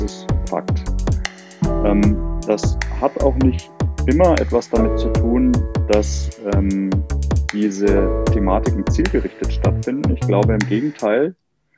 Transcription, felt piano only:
0, 0, Header, 1, 2, 480
1, 0, Start_track
1, 0, Key_signature, 3, "major"
1, 0, Tempo, 779221
1, 1252, Time_signature, 4, 2, 24, 8
1, 6822, End_track
2, 0, Start_track
2, 0, Title_t, "Felt piano"
2, 0, Program_c, 0, 0
2, 0, Control_c, 0, 64, 127
2, 0, Note_on_c, 0, 54, 75
2, 0, Note_on_c, 0, 61, 65
2, 0, Note_on_c, 0, 64, 69
2, 0, Note_on_c, 0, 69, 82
2, 978, Note_off_c, 0, 54, 0
2, 983, Note_off_c, 0, 61, 0
2, 989, Note_off_c, 0, 64, 0
2, 995, Note_off_c, 0, 69, 0
2, 996, Note_on_c, 0, 52, 72
2, 1007, Note_on_c, 0, 64, 65
2, 1017, Note_on_c, 0, 67, 63
2, 1018, Control_c, 0, 64, 0
2, 1028, Note_on_c, 0, 74, 77
2, 1121, Control_c, 0, 64, 127
2, 2899, Note_off_c, 0, 52, 0
2, 2905, Note_off_c, 0, 64, 0
2, 2910, Note_off_c, 0, 67, 0
2, 2915, Note_off_c, 0, 74, 0
2, 2916, Note_on_c, 0, 57, 71
2, 2927, Note_on_c, 0, 64, 68
2, 2938, Note_on_c, 0, 68, 67
2, 2939, Control_c, 0, 64, 0
2, 2948, Note_on_c, 0, 73, 78
2, 3066, Control_c, 0, 64, 127
2, 4819, Note_off_c, 0, 57, 0
2, 4825, Note_off_c, 0, 64, 0
2, 4830, Note_off_c, 0, 68, 0
2, 4835, Note_off_c, 0, 73, 0
2, 4837, Note_on_c, 0, 57, 73
2, 4847, Note_on_c, 0, 64, 67
2, 4859, Note_on_c, 0, 68, 68
2, 4870, Note_on_c, 0, 71, 63
2, 4904, Note_off_c, 0, 71, 0
2, 4909, Note_on_c, 0, 73, 77
2, 6740, Note_off_c, 0, 57, 0
2, 6745, Note_off_c, 0, 64, 0
2, 6750, Note_off_c, 0, 68, 0
2, 6776, Note_off_c, 0, 73, 0
2, 6822, End_track
0, 0, End_of_file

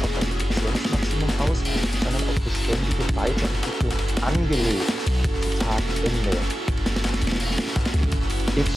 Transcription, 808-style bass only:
0, 0, Header, 1, 2, 480
1, 0, Start_track
1, 0, Key_signature, 3, "minor"
1, 0, Tempo, 359281
1, 1248, Time_signature, 4, 2, 24, 8
1, 11690, End_track
2, 0, Start_track
2, 0, Title_t, "808-style bass"
2, 0, Program_c, 0, 38
2, 47, Note_on_c, 0, 28, 101
2, 527, Note_on_c, 0, 30, 103
2, 547, Note_off_c, 0, 28, 0
2, 989, Note_off_c, 0, 30, 0
2, 1248, Note_on_c, 0, 30, 101
2, 1950, Note_off_c, 0, 30, 0
2, 1964, Note_on_c, 0, 28, 102
2, 2447, Note_on_c, 0, 30, 80
2, 2467, Note_off_c, 0, 28, 0
2, 3149, Note_off_c, 0, 30, 0
2, 3159, Note_on_c, 0, 30, 99
2, 3865, Note_off_c, 0, 30, 0
2, 3888, Note_on_c, 0, 28, 102
2, 4366, Note_on_c, 0, 30, 103
2, 4386, Note_off_c, 0, 28, 0
2, 4829, Note_off_c, 0, 30, 0
2, 5083, Note_on_c, 0, 30, 102
2, 5788, Note_off_c, 0, 30, 0
2, 5813, Note_on_c, 0, 28, 101
2, 6273, Note_off_c, 0, 28, 0
2, 6764, Note_on_c, 0, 35, 88
2, 6984, Note_off_c, 0, 35, 0
2, 7004, Note_on_c, 0, 30, 101
2, 7708, Note_off_c, 0, 30, 0
2, 7727, Note_on_c, 0, 28, 103
2, 8206, Note_on_c, 0, 30, 102
2, 8226, Note_off_c, 0, 28, 0
2, 8669, Note_off_c, 0, 30, 0
2, 8925, Note_on_c, 0, 30, 98
2, 9628, Note_off_c, 0, 30, 0
2, 9646, Note_on_c, 0, 28, 101
2, 10109, Note_off_c, 0, 28, 0
2, 10605, Note_on_c, 0, 37, 95
2, 10824, Note_off_c, 0, 37, 0
2, 10854, Note_on_c, 0, 30, 103
2, 11553, Note_off_c, 0, 30, 0
2, 11565, Note_on_c, 0, 28, 102
2, 11690, Note_off_c, 0, 28, 0
2, 11690, End_track
0, 0, End_of_file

